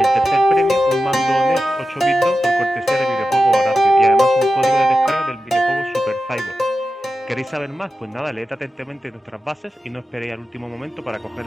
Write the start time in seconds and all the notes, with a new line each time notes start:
0.04 C4
0.26 G4
0.70 C5
0.91 G4
1.13 C4
1.57 D#4
2.01 F4
2.22 C5
2.44 F4
2.88 C4
3.32 G4
3.53 C4
3.76 G4
4.19 C5
4.41 G4
4.63 C4
5.08 D#4
5.51 F4
5.95 C5
6.38 F4
6.60 C5
7.04 C4
7.47 E4
7.91 G4
8.12 C5
8.55 E4